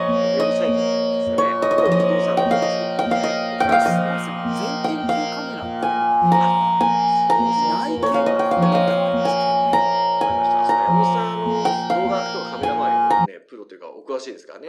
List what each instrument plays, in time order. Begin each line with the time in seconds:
Already playing: tanpura A#2 F3 A#3, santur C#5 D#5 F5
0.08 tanpura A#3
0.40 santur D#5
0.68 tanpura A#3
1.26 tanpura A#2
1.38 santur C#5
1.62 santur D#5
1.71 santur D#5
1.78 santur D#5
1.85 tanpura F3, santur D#5
1.92 santur D#5
2.00 santur D#5
2.37 santur G5
2.45 tanpura A#3
2.51 santur F5
2.62 santur D#5
2.99 santur G5
3.06 tanpura A#3
3.11 santur F5
3.24 santur D#5
3.60 tanpura A#2, santur G5
3.69 santur F5 G5
3.85 tanpura F3, santur D#5
4.45 tanpura A#3
4.84 santur G5
5.03 tanpura A#3
5.09 santur F5
5.62 tanpura A#2
5.82 santur G#5
6.21 tanpura F3
6.32 santur A#5
6.80 tanpura A#3, santur G#5
7.30 santur A#5
7.39 tanpura A#3
7.97 tanpura A#2
8.02 santur C#5
8.14 santur F5
8.26 santur D#5
8.39 santur G5
8.51 santur F5
8.56 tanpura F3
8.62 santur C#5
8.72 santur D#5 F5
8.87 santur F5
9.13 tanpura A#3
9.25 santur G#5
9.71 tanpura A#3, santur A#5
10.21 santur G#5
10.29 tanpura A#2
10.69 santur A#5
10.87 tanpura F3
11.45 tanpura A#3
11.65 santur G5
11.90 santur F5
12.04 tanpura A#3
12.61 tanpura A#2, santur G#5
13.10 santur A#5
13.18 tanpura F3